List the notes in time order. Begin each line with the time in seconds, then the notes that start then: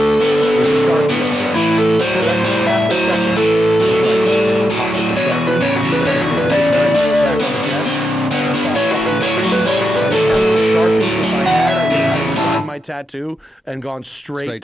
Already playing: D3 A3 A4
0.20 D3 B3
0.42 D3 B3
0.64 D3 C4
1.09 D3 B3
1.31 D3 B3
1.54 A2 E3 E4
1.78 A4
1.99 A2 F#3 C5
2.22 A2 F#3 C5
2.44 A2 G3
2.67 E5
2.90 A2 F#3 C5
3.12 A2 F#3 C5
3.36 A2 E3 A4
3.80 A2 F#3
4.03 A2 F#3
4.25 A2 G3
4.70 A2 F#3
4.93 A2 F#3
5.16 E2 B2 C#5
5.32 F#4
5.47 B4
5.60 E2 C#3 C#5
5.76 F#4
5.83 E2 C#3
5.92 B4
6.05 E2 D3 C#5
6.22 F#4
6.38 B4
6.50 E2 C#3 D5
6.73 E2 C#3
6.95 D3 A3
7.39 D3 B3
7.63 D3 B3
7.85 D3 C4
8.31 D3 B3
8.54 D3 B3
8.74 A2 E3 C#5
8.91 F#4
9.06 B4
9.20 A2 F#3 C#5
9.38 F#4
9.43 A2 F#3
9.52 B4
9.65 A2 G3 C#5
9.81 F#4
9.96 B4
10.11 A2 F#3 A4
10.34 A2 F#3
10.56 A2 E3
11.01 A2 F#3
11.23 A2 F#3
11.46 E2 B2 F#5
11.67 E5
11.90 E2 C#3
12.12 E2 C#3
12.36 A2 E3 G3 C#4 E4 A4